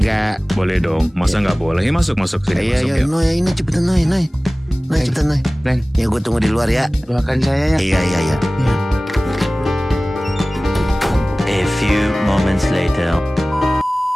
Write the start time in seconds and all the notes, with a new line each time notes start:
0.01 G1, kick, closed hi-hat
0.13 closed hi-hat
0.26 closed hi-hat
0.38 G1, closed hi-hat
0.51 G1, snare, clap
0.75 G2, kick, closed hi-hat
0.87 closed hi-hat
1.00 kick, closed hi-hat
1.24 G1, kick, closed hi-hat
1.37 closed hi-hat
1.49 A1, snare, clap
1.61 closed hi-hat
1.74 F1, closed hi-hat
1.86 closed hi-hat
1.98 G1, kick, closed hi-hat
2.23 closed hi-hat
2.35 G1, closed hi-hat
2.48 G1, snare, clap
2.73 G2, kick, closed hi-hat
2.86 closed hi-hat
2.98 kick, closed hi-hat
3.10 closed hi-hat
3.22 G1, kick, closed hi-hat
3.35 closed hi-hat
3.47 A1, snare, clap
3.72 A#1, closed hi-hat
3.84 closed hi-hat
3.97 C2, kick, closed hi-hat
4.22 closed hi-hat
4.33 C2, closed hi-hat
4.46 C2, snare, clap
4.71 C3, kick, closed hi-hat
4.83 closed hi-hat
4.96 kick, closed hi-hat
5.08 closed hi-hat
5.21 C2, kick, closed hi-hat
5.34 closed hi-hat
5.45 D2, snare, clap
5.70 C2, closed hi-hat
5.82 closed hi-hat
5.95 D2, kick, closed hi-hat
6.07 closed hi-hat
6.20 closed hi-hat
6.31 D2, closed hi-hat
6.44 D2, snare, clap
6.69 D3, kick, closed hi-hat
6.82 closed hi-hat
6.94 kick, closed hi-hat
7.06 closed hi-hat
7.18 D2, kick, closed hi-hat
7.31 closed hi-hat
7.43 D#2, snare, clap
7.67 F1, kick, closed hi-hat
7.80 closed hi-hat
7.92 G1 G2 D4 G4 A#4, kick, closed hi-hat
8.17 D4 G4 A4, closed hi-hat
8.29 G1, closed hi-hat
8.42 G1 D4 G4 A#4, snare, clap
8.66 G2 D4 G4 A#4, kick, closed hi-hat
8.79 closed hi-hat
8.91 D4 G4 A#4, kick, closed hi-hat
9.15 G1 D4 G4 A4, kick, closed hi-hat
9.29 closed hi-hat
9.40 A1 D4 G4 C5, snare, clap
9.65 F1 D4 G4 A4, closed hi-hat
9.78 closed hi-hat
9.90 G1 G2 D4 G4 A4, kick, closed hi-hat
10.03 closed hi-hat
10.14 D4 G4 A#4, closed hi-hat
10.27 G1, closed hi-hat
10.39 G1 D4 G4 A#4, snare, clap
10.64 G2 D4 G4 A#4 A#5, kick, closed hi-hat
10.77 snare, closed hi-hat
10.88 D4 G4 A#4 G5, kick, closed hi-hat
11.02 closed hi-hat
11.14 G1 D4 G4 C5, kick, closed hi-hat
11.27 closed hi-hat
11.38 A1 D4 G4 A#4 F5, snare, clap
11.52 closed hi-hat
11.63 A#1 D4 G4 A#4, closed hi-hat
11.76 closed hi-hat
11.88 C2 C3 D#4 G4 C5, kick, closed hi-hat
12.01 closed hi-hat
12.13 D#4 G4 D#5, closed hi-hat
12.25 C2, closed hi-hat
12.37 C2 D#4 G4 A4, snare, clap
12.62 C3 D#4 G4 D5, kick, closed hi-hat
12.76 closed hi-hat
12.87 D#4 G4 D5, kick, closed hi-hat
13.11 C2 D#4 G4 C5, kick, closed hi-hat
13.25 closed hi-hat
13.37 D2 D#4 G4 A#4, snare, clap
13.50 closed hi-hat
13.61 C2 D#4 G4 D#5, closed hi-hat
13.75 closed hi-hat